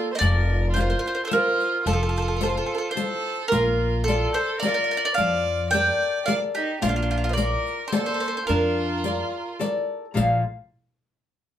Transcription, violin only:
0.12 C5
0.17 A#4
0.70 F4
1.23 F4 A4
1.84 F4
2.98 A4
3.52 F4
4.06 F4
4.33 A4
4.59 A#4
5.15 D5
5.70 D5
6.25 D5
6.56 D#4
6.82 D4
7.30 C5
7.35 A#4
7.91 A4
8.46 F4

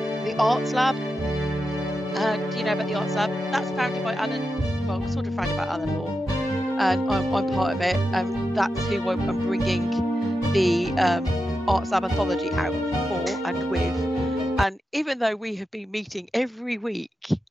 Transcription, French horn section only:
Already playing: A3
1.20 F#3
4.19 C4
4.61 A#3
5.45 D4
5.71 D#4
6.00 D4
6.27 C4
7.91 A#3
8.75 A#3
10.87 C4
11.28 A#3
12.09 D4
12.37 D#4
12.66 D4
12.95 C4
14.60 A#3

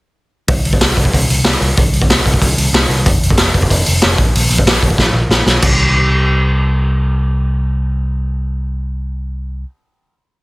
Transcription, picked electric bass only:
0.48 C2
0.65 C2
0.81 C2
0.97 C2
1.13 C2
1.29 C2
1.44 C2
1.61 C2
1.78 C2
1.93 C2
2.09 C2
2.26 C2
2.42 C2
2.58 C2
2.73 C2
2.89 C2
3.06 F1
3.22 F1
3.38 F1
3.54 F1
3.70 F1
3.88 F1
4.04 F1
4.18 A#1
4.35 A#1
4.50 A#1
4.66 A#1
4.82 A#1
4.98 A#1
5.13 A#1
5.29 A#1
5.46 B1
5.63 C2

